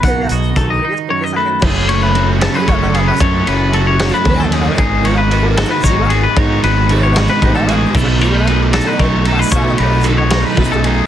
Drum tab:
CC |------|x-----|------|------|
RD |------|-xxxxx|xxxxxx|xxxxxx|
HH |xxx---|------|------|------|
SD |------|---o--|---o--|---o--|
BD |o-o---|o---o-|o---o-|o---o-|

CC |------|x-----|------|
RD |xxxxxx|-xxxxx|xxxxxx|
HH |------|------|------|
SD |---o--|---o--|---o--|
BD |o---o-|o---o-|o---o-|